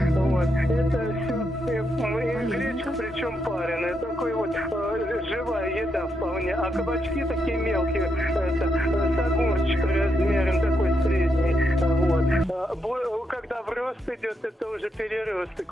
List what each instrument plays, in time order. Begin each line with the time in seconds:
Already playing: synth drone C2 C3, analog synth pad A3 E4 B4, synth texture E4 E5
0.96 synth drone C2 C3, analog synth pad C4, synth texture E4 E5
2.32 analog synth pad G4
4.64 analog synth pad C5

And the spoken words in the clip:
Вот. Это все. И, гречка причем пареная. Такой вот э, живая еда вполне. А кабачки такие мелкие. Это э, с огурчик размером такой средний. Э, Вот. Э, Когда в рост идет, это уже переросток.